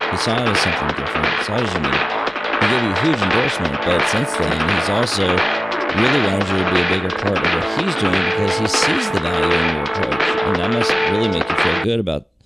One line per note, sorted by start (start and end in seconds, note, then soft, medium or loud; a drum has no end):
0.00 0.36 E1 loud
0.00 11.84 E3 medium
0.00 11.84 A3 medium
0.00 0.87 A4 medium
0.00 closed hi-hat medium
0.00 shaker soft
0.21 closed hi-hat medium
0.21 shaker soft
0.29 shaker medium
0.38 0.71 A1 loud
0.38 kick loud
0.38 closed hi-hat medium
0.38 shaker soft
0.46 snare medium
0.46 shaker medium
0.55 snare loud
0.55 closed hi-hat medium
0.55 shaker soft
0.62 kick medium
0.62 snare soft
0.72 0.88 C2 loud
0.72 snare soft
0.72 closed hi-hat medium
0.72 open hi-hat medium
0.72 shaker soft
0.89 1.74 A1 loud
0.89 6.39 D4 medium
0.89 kick loud
0.89 closed hi-hat medium
0.89 shaker medium
0.98 snare soft
0.98 shaker soft
1.06 snare soft
1.06 closed hi-hat medium
1.15 snare soft
1.15 closed hi-hat soft
1.23 snare loud
1.23 closed hi-hat medium
1.23 shaker soft
1.41 kick medium
1.41 closed hi-hat medium
1.41 shaker soft
1.58 closed hi-hat medium
1.58 closed hi-hat loud
1.58 shaker medium
1.66 closed hi-hat soft
1.66 shaker medium
1.75 2.09 B1 loud
1.75 kick loud
1.75 closed hi-hat medium
1.75 shaker soft
1.84 snare medium
1.84 shaker medium
1.93 snare loud
1.93 closed hi-hat medium
1.93 shaker medium
2.01 snare soft
2.01 snare medium
2.10 2.43 A1 loud
2.10 snare medium
2.10 closed hi-hat medium
2.10 open hi-hat medium
2.10 shaker soft
2.18 closed hi-hat soft
2.27 kick loud
2.27 closed hi-hat loud
2.27 shaker medium
2.36 snare soft
2.36 shaker soft
2.44 3.29 A1 loud
2.44 snare medium
2.44 closed hi-hat medium
2.53 snare soft
2.62 snare loud
2.62 closed hi-hat medium
2.62 shaker medium
2.79 closed hi-hat medium
2.79 shaker soft
2.96 snare loud
2.96 closed hi-hat medium
2.96 shaker medium
3.05 shaker medium
3.13 kick loud
3.13 closed hi-hat medium
3.13 shaker soft
3.22 snare loud
3.22 snare medium
3.22 closed hi-hat medium
3.22 shaker medium
3.31 3.64 A1 medium
3.31 snare loud
3.31 closed hi-hat medium
3.31 shaker medium
3.39 kick medium
3.39 closed hi-hat medium
3.48 snare soft
3.48 closed hi-hat medium
3.48 open hi-hat medium
3.48 shaker soft
3.65 4.25 A1 loud
3.65 kick loud
3.65 closed hi-hat loud
3.65 shaker medium
3.74 snare soft
3.74 shaker soft
3.82 snare soft
3.82 closed hi-hat medium
3.91 snare soft
3.91 closed hi-hat soft
3.99 snare loud
3.99 closed hi-hat loud
3.99 closed hi-hat medium
3.99 shaker medium
4.17 kick medium
4.17 closed hi-hat medium
4.17 shaker soft
4.25 4.50 G#1 loud
4.34 closed hi-hat medium
4.34 shaker medium
4.42 closed hi-hat soft
4.42 shaker medium
4.51 4.84 B1 medium
4.51 kick loud
4.51 snare loud
4.51 closed hi-hat medium
4.51 shaker soft
4.60 snare soft
4.60 snare medium
4.60 shaker medium
4.68 snare soft
4.68 snare loud
4.68 closed hi-hat loud
4.68 closed hi-hat medium
4.68 shaker medium
4.77 snare loud
4.77 snare medium
4.77 closed hi-hat medium
4.86 5.19 A1 loud
4.86 snare soft
4.86 open hi-hat medium
4.86 shaker soft
4.94 snare soft
4.94 closed hi-hat medium
5.02 kick loud
5.02 closed hi-hat medium
5.02 closed hi-hat loud
5.02 shaker medium
5.12 snare soft
5.12 shaker soft
5.20 5.36 E1 loud
5.20 snare soft
5.20 closed hi-hat medium
5.29 snare soft
5.29 closed hi-hat soft
5.38 5.71 A1 loud
5.38 snare loud
5.38 closed hi-hat loud
5.38 closed hi-hat medium
5.38 shaker medium
5.55 closed hi-hat medium
5.55 shaker soft
5.72 6.22 A1 loud
5.72 closed hi-hat medium
5.72 closed hi-hat loud
5.72 high tom medium
5.72 shaker medium
5.80 closed hi-hat soft
5.80 high tom medium
5.80 shaker medium
5.89 kick loud
5.89 snare soft
5.89 closed hi-hat medium
5.89 shaker soft
5.98 snare medium
5.98 shaker medium
6.07 snare loud
6.07 snare medium
6.07 closed hi-hat medium
6.07 closed hi-hat loud
6.07 mid tom medium
6.07 shaker medium
6.11 snare medium
6.11 closed hi-hat medium
6.14 kick medium
6.14 snare medium
6.14 closed hi-hat medium
6.19 snare loud
6.19 closed hi-hat medium
6.24 snare loud
6.24 closed hi-hat medium
6.24 mid tom loud
6.24 open hi-hat medium
6.24 shaker soft
6.32 closed hi-hat soft
6.32 mid tom medium
6.40 7.26 A1 loud
6.40 11.84 A4 medium
6.40 kick loud
6.40 closed hi-hat medium
6.40 closed hi-hat loud
6.40 crash medium
6.40 shaker medium
6.50 snare soft
6.50 shaker soft
6.58 snare soft
6.58 closed hi-hat medium
6.66 snare soft
6.66 closed hi-hat soft
6.75 snare loud
6.75 closed hi-hat loud
6.75 shaker soft
6.93 kick medium
6.93 closed hi-hat medium
6.93 shaker soft
7.10 closed hi-hat loud
7.10 closed hi-hat medium
7.10 shaker soft
7.18 closed hi-hat soft
7.18 shaker medium
7.27 7.60 B1 loud
7.27 kick loud
7.27 closed hi-hat medium
7.27 shaker soft
7.36 snare medium
7.36 shaker medium
7.44 snare loud
7.44 closed hi-hat medium
7.44 closed hi-hat loud
7.44 shaker soft
7.53 snare soft
7.53 snare medium
7.61 7.95 A1 loud
7.61 snare medium
7.61 closed hi-hat medium
7.61 open hi-hat medium
7.61 shaker soft
7.71 closed hi-hat soft
7.79 kick loud
7.79 closed hi-hat loud
7.79 closed hi-hat medium
7.79 shaker soft
7.88 snare soft
7.88 shaker soft
7.96 8.81 A1 loud
7.96 snare soft
7.96 closed hi-hat medium
8.05 snare medium
8.13 snare loud
8.13 closed hi-hat medium
8.13 shaker soft
8.31 closed hi-hat medium
8.31 shaker soft
8.48 snare loud
8.48 closed hi-hat medium
8.48 shaker soft
8.56 shaker medium
8.64 kick loud
8.64 closed hi-hat medium
8.64 shaker soft
8.74 snare loud
8.74 snare medium
8.74 closed hi-hat medium
8.74 shaker medium
8.82 9.15 A1 loud
8.82 snare loud
8.82 closed hi-hat medium
8.82 shaker soft
8.91 kick medium
8.91 closed hi-hat medium
8.99 snare soft
8.99 closed hi-hat medium
8.99 open hi-hat medium
8.99 shaker soft
9.17 9.77 A1 loud
9.17 kick loud
9.17 closed hi-hat medium
9.17 shaker soft
9.25 snare soft
9.25 shaker soft
9.34 snare soft
9.34 closed hi-hat medium
9.43 snare soft
9.43 closed hi-hat soft
9.50 snare loud
9.50 closed hi-hat medium
9.50 shaker soft
9.69 kick medium
9.69 closed hi-hat medium
9.69 shaker soft
9.77 10.02 G#1 loud
9.86 closed hi-hat medium
9.86 shaker soft
9.95 closed hi-hat soft
9.95 shaker medium
10.02 10.36 B1 loud
10.02 kick loud
10.02 closed hi-hat medium
10.02 shaker soft
10.12 snare medium
10.12 shaker medium
10.20 snare loud
10.20 closed hi-hat medium
10.20 shaker soft
10.29 snare soft
10.29 snare medium
10.38 10.71 A1 loud
10.38 snare medium
10.38 closed hi-hat medium
10.38 open hi-hat medium
10.38 shaker soft
10.46 closed hi-hat soft
10.55 kick loud
10.55 closed hi-hat medium
10.55 shaker medium
10.63 snare soft
10.63 shaker soft
10.72 snare soft
10.72 closed hi-hat medium
10.81 snare soft
10.89 11.40 E1 loud
10.89 snare loud
10.89 closed hi-hat medium
10.89 shaker soft
11.07 closed hi-hat medium
11.07 shaker soft
11.24 closed hi-hat medium
11.24 shaker soft
11.32 closed hi-hat soft
11.32 shaker medium
11.41 11.74 A1 loud
11.41 kick loud
11.41 closed hi-hat medium
11.41 shaker soft
11.50 snare medium
11.50 shaker medium
11.58 snare loud
11.58 closed hi-hat medium
11.58 shaker soft
11.67 kick medium
11.67 snare soft
11.75 11.84 C2 loud
11.75 snare soft
11.75 closed hi-hat medium
11.75 open hi-hat medium
11.75 shaker soft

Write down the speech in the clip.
He saw it as something different, saw it as unique. He gave you a huge endorsement, but since then, he's also really wanted you to be a bigger part of what he's doing because he sees the value in your approach. And that must really make you feel good about